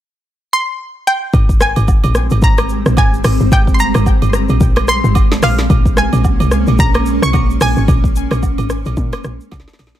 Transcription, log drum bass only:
1.34 G#1
1.77 G#1
2.04 A#1
2.31 G#1
2.42 G#1
2.86 A#1
2.97 G#1
3.25 G#1
3.40 G1
3.52 G#1
3.95 G#1
4.22 G1
4.49 A#1
4.61 A#1
5.04 G#1
5.43 A#1
5.70 A#1
6.13 A#1
6.40 C2
6.67 A#1
6.79 A#1
7.22 C2
7.34 A#1
7.61 A#1
7.77 G#1
7.88 A#1
8.31 A#1
8.59 G#1
8.86 A#1
8.97 A#2
9.24 A#1
9.52 C2
9.79 A#1

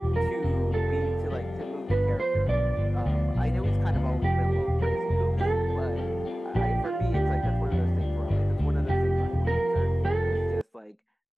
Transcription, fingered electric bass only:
0.02 E1
0.44 F1
1.90 G1
2.35 G1
2.48 B1
2.77 G1
3.06 D2
3.35 B1
3.64 G1
3.93 D2
4.22 F1
4.68 E1
5.10 F1
6.55 A#1
7.01 A#1
7.14 D2
7.43 A#1
7.72 F2
8.01 D2
8.30 G1
8.59 D2
8.88 F1
9.33 E1
9.75 F1

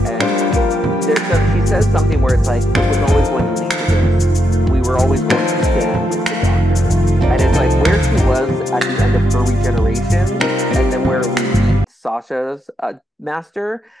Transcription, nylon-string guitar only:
Already playing: G3 D4 F4 A#4
0.20 G3 D4 F4 C5
0.50 G3 D4 F4
0.56 A#4
2.75 G3 D4 F4 C5
3.05 F3 C4 D#4
3.11 A4
5.30 F3 C4 D#4 C5
5.60 F3 C4 D#4
5.65 A4
7.21 F3 C4 D#4 D5
7.38 F3 C4 D#4 A4
7.53 F3 C4 D#4 A4
8.15 C4 D#4
8.20 G4
10.40 C4 D#4 A#4
10.71 C4 D#4
10.76 G4

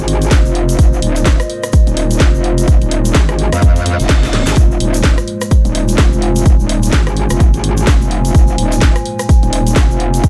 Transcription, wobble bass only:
0.00 G#1
0.32 F1
0.45 F1
0.79 F1
1.02 D#1
1.87 D#1
2.21 F1
2.34 F1
2.68 F1
2.82 D#1
3.15 G#1
3.52 F2
4.00 F1
4.47 G#1
4.57 F1
4.80 D#1
5.65 D#1
5.98 F1
6.12 F1
6.46 F1
6.60 D#1
6.93 G#1
7.30 F1
7.54 G#1
7.87 F1
8.01 F1
8.35 F1
8.58 D#1
9.43 D#1
9.76 F1
9.90 F1
10.24 F1

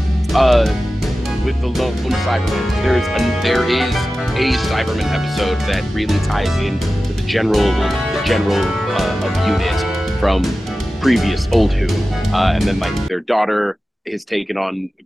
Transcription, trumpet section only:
0.66 G#4 B4 D#5 F#5
1.25 G#4 B4 C#5 G#5
2.10 G#4 A#4 F5 F#5
2.69 G#4 A#4 F5 G#5
3.54 B4 D5 E5 G5
4.50 A4 C#5 E5 G5
5.00 A4 C#5 D5 F#5
5.59 A4 C#5 D5 F#5
6.09 A4 C#5 D5 A5
6.45 G4 B4 D5 E5
7.77 A4 C#5 D5 F#5
8.49 A4 C#5 D5 F#5
9.71 A4 C5 E5 F#5
10.66 G4 D5 E5 F#5
11.16 G4 D5 E5 F#5
12.11 G#4 B4 D#5 F#5
12.83 G#4 B4 C#5 F5

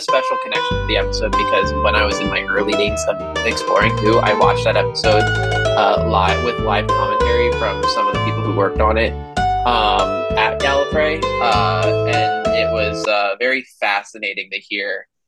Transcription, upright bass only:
0.71 G1
1.63 D2
2.26 G1
2.87 D#2
3.81 A#1
4.43 A#1
5.04 A1
5.97 E2
6.59 A1
7.20 D2
8.13 A1
8.76 D2
9.37 G1
10.30 D2
10.92 G1
11.54 A1
12.46 E2

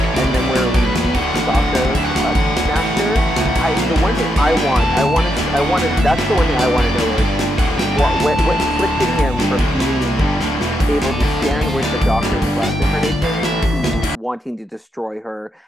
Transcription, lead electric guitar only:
0.05 C#5
0.14 D5
0.75 D5
0.85 B4
1.14 F#5
1.35 F#5
1.95 E5
2.04 F#5
2.15 F#5
4.38 F#5
4.57 G5
4.79 A5
5.19 D5
5.58 F#5
5.98 E5
6.59 D5
6.80 D5
7.59 F#5
7.78 G5
7.98 A5
8.19 A5
11.02 A4 D5
11.23 A4 D5
11.43 C5 F5
11.62 C5 F5
11.83 D5
12.63 G5
13.04 D5
13.24 F5
13.44 E5

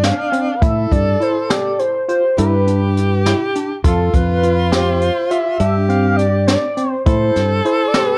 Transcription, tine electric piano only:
0.03 D4
0.32 C4
0.62 E4
1.20 E4
1.50 G4
2.09 F4
2.38 E4
2.67 D4
3.26 E4
3.56 D4
3.84 F4
4.43 F4
4.72 G4
5.31 F4
5.60 D4
5.89 C4
6.48 D4
6.77 C4
7.06 E4
7.65 E4
7.95 G4

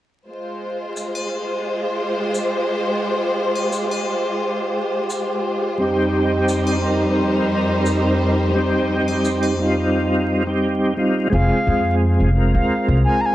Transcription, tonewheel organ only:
5.78 G3 C4 D#4
5.82 G4
6.82 G3 C4 D#4 A#4
8.55 G3 C4 D#4
8.59 G4
9.58 G3 C4 D#4 F4
10.47 G3 C4 D#4 G4
10.97 G3 C4 D#4 F4
11.30 G#3 C4 F4
11.34 G#4
12.33 G#3 C4 F4
12.37 A#4

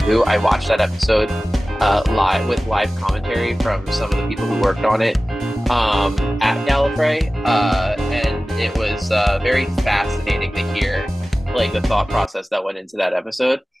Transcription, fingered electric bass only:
0.01 F1
0.27 F2
0.52 F1
0.79 F2
1.03 F1
1.30 F2
1.44 F2
1.54 D#1
1.81 E1
2.06 F1
2.33 F2
2.57 F1
2.84 F2
3.09 F1
3.35 F2
3.50 F2
3.61 G#1
3.87 A1
4.12 A#1
4.38 A#2
4.64 A#1
4.90 A#2
5.15 A#1
5.41 A#2
5.56 A#2
5.67 G#1
5.93 A1
6.18 A#1
6.44 A#2
6.70 A#1
6.96 A#2
7.21 A#1
7.47 A#2
7.61 A#2
7.73 D#1
7.99 E1
8.24 F1
8.50 F2
8.76 F1
9.01 F2
9.27 F1
9.53 F2
9.67 F2
9.79 D#1
10.05 E1
10.30 F1
10.56 F2
10.82 F1
11.08 F2
11.33 F1
11.59 F2
11.73 F2
11.85 G#1
12.11 A1

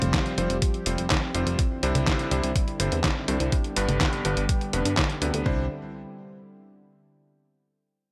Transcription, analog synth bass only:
0.02 F1
0.38 F1
0.50 F1
0.86 F1
0.98 F1
1.35 F1
1.47 F1
1.83 C2
1.95 C2
2.31 C2
2.44 C2
2.80 G1
2.92 E2
3.28 C2
3.40 C2
3.77 G1
3.89 G1
4.25 G1
4.37 G1
4.73 F1
4.85 G2
5.22 D2
5.34 D2
5.46 C2

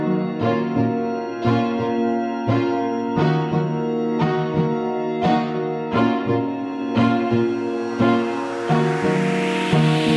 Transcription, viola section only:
Already playing: A#3 F#4
0.41 A#3 F4
0.76 A#3 F4
1.45 A#3 F4
1.79 A#3 F4
2.48 A#3 F4
3.18 A#3 F#4
3.52 A#3 F#4
4.21 A#3 F#4
4.55 A#3 F#4
5.25 A#3 F#4
5.93 A#3 F4
6.28 A#3 F4
6.96 A#3 F4
7.30 A#3 F4
8.00 A#3 F4
8.69 A#3 F#4
9.03 A#3 F#4
9.72 A#3 F#4
10.07 A#3 F#4

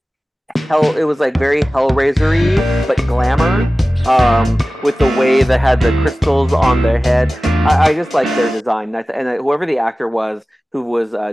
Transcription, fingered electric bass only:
2.17 G1
2.57 A#1
2.98 C2
3.39 A#1
3.80 F1
4.20 G1
4.46 A1
5.42 C2
5.82 D2
6.23 E2
6.63 C2
7.05 D2
7.46 E2
7.71 F2

